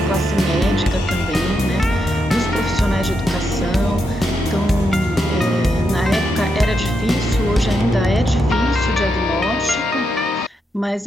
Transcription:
0.00 0.14 D2 medium
0.00 0.15 D3 medium
0.00 0.15 F3 medium
0.00 0.14 A3 medium
0.00 0.13 D4 medium
0.14 0.37 D2 medium
0.14 0.39 D3 medium
0.14 0.39 F3 medium
0.14 0.40 A3 medium
0.14 0.40 D4 medium
0.14 muted clean electric guitar stroke soft
0.14 closed hi-hat medium
0.38 0.61 D2 medium
0.38 0.62 D3 medium
0.38 0.63 F3 medium
0.38 0.63 A3 medium
0.38 0.63 D4 loud
0.38 muted clean electric guitar stroke soft
0.38 snare medium
0.38 closed hi-hat medium
0.62 0.85 G2 medium
0.62 0.87 D3 medium
0.62 0.87 F3 medium
0.62 0.87 A3 medium
0.62 0.87 D4 medium
0.62 kick medium
0.62 closed hi-hat medium
0.86 1.08 F1 medium
0.86 2.06 F2 medium
0.86 kick medium
0.86 crash medium
1.09 1.32 F1 medium
1.09 2.30 C3 medium
1.09 1.33 F5 medium
1.09 closed hi-hat medium
1.33 1.55 F1 medium
1.33 2.05 D#3 medium
1.33 1.84 D#5 medium
1.33 snare medium
1.33 closed hi-hat medium
1.57 1.79 C2 medium
1.57 3.06 A#3 medium
1.57 closed hi-hat medium
1.80 2.04 F1 medium
1.80 3.74 D#4 medium
1.80 2.30 A#4 medium
1.80 kick medium
1.80 closed hi-hat medium
2.06 2.27 D#2 medium
2.06 2.53 D#3 medium
2.06 closed hi-hat medium
2.29 2.72 F1 medium
2.29 3.02 C3 medium
2.29 2.52 A4 medium
2.29 snare loud
2.29 closed hi-hat medium
2.53 3.26 D#3 medium
2.53 3.45 A#4 medium
2.53 closed hi-hat medium
2.78 3.00 F1 medium
2.78 3.99 F2 medium
2.78 kick loud
2.78 closed hi-hat medium
3.01 3.23 F1 medium
3.01 4.21 C3 medium
3.01 closed hi-hat medium
3.25 3.68 F1 medium
3.25 3.97 D#3 medium
3.25 snare medium
3.25 closed hi-hat medium
3.51 5.42 A#3 medium
3.51 closed hi-hat soft
3.74 4.17 F1 medium
3.74 4.70 D#4 medium
3.74 kick medium
3.74 closed hi-hat medium
3.98 4.45 D#3 medium
3.98 closed hi-hat medium
4.20 4.42 F1 medium
4.20 4.69 C3 medium
4.20 snare medium
4.20 closed hi-hat medium
4.44 4.66 D#2 medium
4.44 4.68 D#3 medium
4.44 closed hi-hat medium
4.69 4.91 D#2 medium
4.69 4.92 D#3 medium
4.69 kick medium
4.69 closed hi-hat medium
4.93 5.14 D#2 medium
4.93 6.12 D#3 medium
4.93 5.40 F5 medium
4.93 closed hi-hat medium
5.17 5.38 D#2 medium
5.17 5.89 G3 medium
5.17 snare loud
5.17 closed hi-hat medium
5.40 5.62 A#2 medium
5.40 7.32 A#3 medium
5.40 6.06 D#5 medium
5.40 closed hi-hat medium
5.64 5.86 D#2 medium
5.64 kick medium
5.64 closed hi-hat medium
5.89 6.10 C2 medium
5.89 6.37 G3 medium
5.89 closed hi-hat medium
6.06 6.13 C5 medium
6.12 6.55 D#2 medium
6.12 6.61 D#3 medium
6.12 6.58 D5 medium
6.12 snare loud
6.12 closed hi-hat medium
6.36 6.61 G3 medium
6.36 closed hi-hat medium
6.60 6.81 A#1 medium
6.60 6.85 A#2 medium
6.60 8.25 C5 medium
6.60 kick loud
6.60 closed hi-hat medium
6.83 7.05 A#1 medium
6.83 8.03 A#2 medium
6.83 closed hi-hat medium
7.08 7.51 A#1 medium
7.08 7.80 F3 medium
7.08 snare loud
7.08 closed hi-hat medium
7.32 8.52 A#3 medium
7.32 kick medium
7.32 closed hi-hat medium
7.56 7.98 A#1 medium
7.56 8.52 C4 medium
7.56 kick loud
7.56 snare medium
7.69 snare medium
7.81 8.27 F3 medium
7.81 high tom medium
7.92 high tom medium
8.03 8.25 A#1 medium
8.03 8.52 A#2 medium
8.03 mid tom medium
8.16 mid tom medium
8.28 8.49 D2 medium
8.28 8.52 F3 medium
8.28 floor tom medium
8.40 floor tom medium
8.50 8.96 D#3 medium
8.50 8.77 G3 medium
8.50 8.76 A#3 medium
8.50 8.75 D#4 medium
8.50 10.41 D#4 medium
8.50 8.74 A#4 medium
8.50 10.47 C5 medium
8.50 10.47 G5 medium
8.75 8.99 G3 medium
8.75 8.99 A#3 medium
8.75 9.00 D#4 medium
8.75 8.96 C5 medium
8.96 9.45 D#3 medium
8.96 9.46 G3 medium
8.96 9.47 A#3 medium
8.96 9.47 D#4 medium
8.96 9.42 D5 medium
9.42 9.91 D#3 medium
9.42 9.69 D#5 loud
9.47 9.71 G3 medium
9.47 9.70 A#3 medium
9.47 9.68 D#4 loud
9.69 9.93 G3 medium
9.69 9.94 A#3 medium
9.69 9.94 D#4 medium
9.69 9.92 F5 medium
9.92 10.40 D#3 medium
9.92 10.19 G3 medium
9.92 10.18 A#3 medium
9.92 10.16 D#4 medium
9.92 10.16 D#5 loud
10.17 10.41 G3 medium
10.17 10.42 A#3 medium
10.17 10.40 D#4 medium
10.17 10.47 D#5 medium
10.41 10.47 C3 medium
10.41 10.47 G3 loud
10.41 10.47 C4 medium
10.41 10.47 D#4 medium
10.41 10.47 D#4 loud

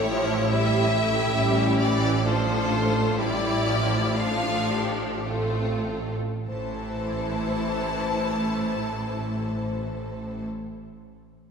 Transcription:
0.00 6.14 A1 loud
0.00 6.14 A2 loud
0.00 0.12 A3 loud
0.00 1.36 E4 loud
0.00 2.21 E4 loud
0.00 0.51 G4 medium
0.00 0.53 C#5 loud
0.12 0.52 F3 loud
0.51 0.94 G3 loud
0.51 2.21 G4 loud
0.51 1.79 E5 loud
0.94 1.37 A3 medium
1.35 1.78 G3 loud
1.35 2.23 C#4 loud
1.79 2.25 E3 loud
1.79 2.24 D5 loud
2.23 2.70 F3 medium
2.23 3.18 D4 medium
2.23 3.17 F4 medium
2.23 3.16 A4 loud
2.23 3.19 C5 loud
2.71 3.19 A3 loud
3.17 3.67 G3 loud
3.17 4.18 E4 loud
3.17 4.18 G4 medium
3.17 4.18 D5 loud
3.66 4.18 F3 loud
4.17 5.24 F3 loud
4.17 5.26 D4 medium
4.17 4.70 F4 loud
4.17 5.23 A4 medium
4.17 5.27 F5 loud
4.69 5.25 G4 medium
5.24 6.17 A3 medium
5.24 6.19 C4 medium
5.24 6.17 F4 medium
5.24 6.16 A4 medium
6.47 10.44 A1 loud
6.47 10.44 A2 medium
6.47 10.44 E3 medium
6.47 10.44 E4 medium
6.47 10.43 A4 medium
6.47 10.44 C5 medium
6.47 10.46 A5 loud

